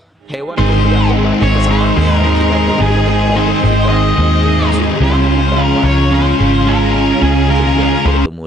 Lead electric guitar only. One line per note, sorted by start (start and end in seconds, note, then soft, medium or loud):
0.58 1.10 C5 medium
1.43 1.70 C#5 medium
1.71 2.16 C5 medium
2.16 2.24 A#4 medium
2.24 2.81 A#4 medium
2.82 3.38 G#4 medium
3.36 3.88 C5 medium
3.89 4.69 D#5 loud
5.03 5.64 C5 loud
5.64 5.85 A#4 loud
5.85 6.13 C#5 medium
6.14 6.70 C5 loud
6.68 7.23 A#4 medium
7.23 7.50 G#4 medium
7.50 8.07 A#4 medium
8.06 8.26 C5 medium